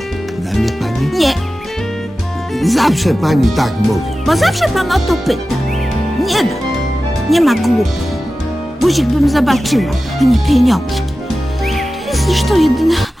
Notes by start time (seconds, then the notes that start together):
0.00 G4
0.11 F2 F3 G#3 C4 D#4 G4, ride
0.53 D#2 F3 G#3 D#4 G4, hi-hat pedal, ride
0.81 F#3 A#3 C4 D4 F4, ride
0.94 D2 D3 A#3 C4 F#4, snare, ride
0.98 F#4
1.23 F4, kick
1.35 F2 D3 A#3 C4 F#4 G#4, hi-hat pedal, ride
1.63 A4, muted upright bass stroke, snare, ride
1.76 G2 G3 A3 A#3 D4 F4 A4, ride
1.80 A#4
2.08 D4
2.18 F2 G3 A#3 F4 A4, hi-hat pedal, ride
2.22 F4
2.49 A4
2.59 D#2 D#3 A#3 C#4 G4, high tom
2.63 G4
2.89 high tom
3.01 G2 D#3 G3 A#3 C#4 D#4 G4 C#5, floor tom, hi-hat pedal
3.27 G3 G#3 A#3 C4 D#4 A#4, floor tom
3.31 C#4 G4 A#4 D#5
3.41 D#2 C3 G3 G#3 A#3 C4 D#4 G4 A#4 D#5, kick, crash
3.68 C4 D#4 G4 G5
3.72 D#4 A#4 C5
3.83 C2 G#3 C4 G4 A#4, hi-hat pedal, ride
4.10 G3 C4 D#4 G4 A#4 D#5
4.24 G#1 G#3 C4 D#4 G4 A#4 C5 G5, ride
4.52 C#4 F4 G4 A#4 F5, ride
4.64 A#1 G3 G#3 C4 D#4 G4 A#4, hi-hat pedal, ride
4.68 A#4 D#5
4.92 B3 D4 F4 A4 B4 F5, kick, crash
5.08 B1 F3 G3 A3 B3 F4 A4
5.31 B3 D4 G4
5.37 F4 B4 D5 G5
5.46 D3 F3 G3 A3 F4 B4 D5 A5
5.50 C2 B3 F4 A4, hi-hat pedal, ride
5.91 D2 G3 B3 F4 A4, ride
6.30 B1 D3 F3 G3 B3 F4 A4 D5 F5 B5, hi-hat pedal, ride
6.59 E3 G3 C4 G4 D5 E5 C6, ride
6.73 C2 B2 C3 E3 B3 D4, ride
6.99 B2 E3 A3 G4 D5 E5 A5
7.14 G2 C3 E3 B3 D4, hi-hat pedal, ride
7.41 B3 E4 G4 B4 D5 G5, muted upright bass stroke
7.55 F#2 C3 E3 B3 D4 F#4 G4 B4 F#5, ride
7.83 G3 B3 D4 E4 G4 B4 E5, kick, crash
7.97 E2 C3 E3 B3, hi-hat pedal
8.01 D4
8.12 C2
8.25 B1 F#3 A#3 C#4 D#4
8.29 F#4 A#4 D#5
8.39 D#2 C#3 D#3 F#3 A#3 C#4 D#4 F#4, ride
8.74 E5
8.78 D#5, hi-hat pedal, ride
8.82 C#2 D#3 A#3 C#4 F#4 C5
8.99 D#5
9.09 ride
9.22 D2 C3 D3 G#3 C4 D4 F#4, mid tom
9.36 mid tom
9.50 snare
9.63 C2 D3 F#3 G#3 A3 C4 D4 F#4 A4 D5, snare, hi-hat pedal
9.91 C4 E4 F#4 A4 E5, kick, crash
10.04 C#2 C#3 D#3 F3 G#3 C4 D#4 F4 G#4 C5 F5
10.32 C3 F3 G#3 F4 C5 D#5 G#5, kick, crash
10.46 D#2 C#3 F3 C4 D#4, hi-hat pedal
10.75 G#3 C4 D#4 F4 G#4 D#5
10.88 C#2 C#3 F3 C4 D#4 G4 G#4 C5 G5, ride
11.16 G#3 C4 D#4 F4 G#4 C5 F5, muted upright bass stroke
11.28 C2 C#3 F3 G#3 C4 D#4 F4 G#4 D#5, hi-hat pedal, ride
11.58 A#3 C#4 D#4 G4 A#4 C#5 G5, ride
11.71 D#2 D#3 G3 A#3 C#4 G4 A#4, ride
12.00 G#3 F4 A#4 C#5 G#5
12.13 C#2 C#3 D#3 G3 A#3 C#4 G4 A#4 C#5 D#5 A#5, hi-hat pedal, ride
12.42 snare
12.54 D#2 D#3 C#4 G4 A#4, ride
12.96 G2 C#3 D#3 G3 A#3 C#4 G4 A#4 C#5 D#5 A#5, hi-hat pedal, ride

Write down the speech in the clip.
Da mi pani? Nie, zawsze pani tak mówi. Bo zawsze pan o to pyta. Nie dam. Nie ma głupich. Guzik bym zobaczyła, a nie pieniążki. To jest zresztą jedyna,